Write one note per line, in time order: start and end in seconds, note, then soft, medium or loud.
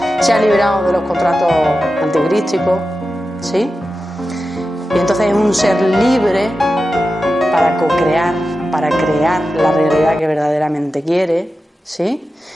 0.00 0.18 C#4 medium
0.00 0.18 F4 medium
0.00 0.19 D#5 medium
0.00 0.20 F#5 medium
0.18 0.49 F3 soft
0.18 0.49 C#4 medium
0.18 0.49 F4 medium
0.18 0.35 C#5 medium
0.18 0.36 F5 loud
0.34 0.51 C5 medium
0.34 0.51 D#5 medium
0.50 0.83 C#2 medium
0.50 1.13 G#4 medium
0.50 1.15 C#5 medium
0.85 1.15 C#4 medium
0.85 1.15 F4 medium
1.15 1.47 F3 soft
1.15 1.47 C#4 soft
1.15 1.47 F4 medium
1.15 1.32 C#5 medium
1.15 1.32 F5 medium
1.33 1.49 F5 medium
1.33 1.50 G#5 medium
1.48 1.82 D#2 medium
1.48 1.65 D#5 medium
1.48 1.65 F#5 medium
1.64 1.81 C#5 medium
1.64 1.82 F5 medium
1.81 2.15 C4 soft
1.81 2.15 D#4 soft
1.81 1.99 C5 medium
1.81 1.99 D#5 medium
1.96 2.16 A#4 medium
1.96 2.17 C#5 medium
2.16 2.56 F#3 soft
2.16 2.57 C4 soft
2.16 2.57 D#4 soft
2.16 2.56 F#4 medium
2.16 2.59 C5 medium
2.57 2.99 F2 medium
2.57 4.50 C#5 medium
2.57 4.54 F5 medium
3.01 3.37 A#3 soft
3.01 3.37 C#4 soft
3.42 3.77 F3 soft
3.42 3.77 A#3 soft
3.42 3.78 C#4 soft
3.81 4.17 F2 medium
4.18 4.52 A3 soft
4.18 4.52 C4 soft
4.56 4.90 F3 soft
4.56 4.90 A3 soft
4.56 4.90 C4 soft
4.90 5.26 A#1 medium
4.90 5.57 F4 medium
4.90 5.60 C#5 medium
5.28 5.59 A#3 medium
5.28 5.59 C#4 medium
5.58 5.91 F3 medium
5.58 5.91 A#3 medium
5.58 5.91 C#4 medium
5.58 5.91 F#4 medium
5.58 5.93 D#5 medium
5.93 6.26 A#1 medium
5.93 6.57 A#4 medium
5.93 6.61 F5 loud
6.27 6.58 A#3 medium
6.27 6.58 C#4 medium
6.60 6.91 F3 medium
6.60 6.91 A#3 medium
6.60 6.91 C#4 medium
6.60 6.77 C#5 medium
6.60 6.78 G#5 loud
6.77 6.93 A#4 medium
6.77 6.93 F#5 medium
6.92 7.25 A1 medium
6.92 7.23 A4 medium
6.92 7.24 F5 loud
7.22 7.56 C4 medium
7.22 7.40 F4 medium
7.22 7.41 C#5 loud
7.41 7.58 F#4 medium
7.41 7.59 D#5 loud
7.57 7.89 F3 medium
7.57 7.89 C4 medium
7.57 7.90 F4 medium
7.57 7.90 A4 medium
7.57 7.92 F5 loud
7.90 8.24 A1 medium
7.90 8.24 F4 medium
7.90 8.89 C5 loud
8.25 8.57 C4 medium
8.25 8.57 F4 medium
8.60 8.90 F3 medium
8.60 8.90 C4 medium
8.60 8.90 F4 medium
8.91 9.26 A1 medium
8.91 9.25 D#4 medium
8.91 9.60 C5 loud
9.26 9.58 D#4 medium
9.26 9.57 F4 medium
9.59 9.90 F3 medium
9.59 9.90 D#4 medium
9.59 9.90 F4 medium
9.59 9.92 C#5 loud
9.90 10.19 A1 medium
9.90 10.19 A4 medium
9.90 10.19 D#5 loud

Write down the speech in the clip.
se ha liberado de los contratos anticrísticos, ¿sí? Y entonces es un ser libre para co-crear, para crear la realidad que verdaderamente quiere, ¿sí?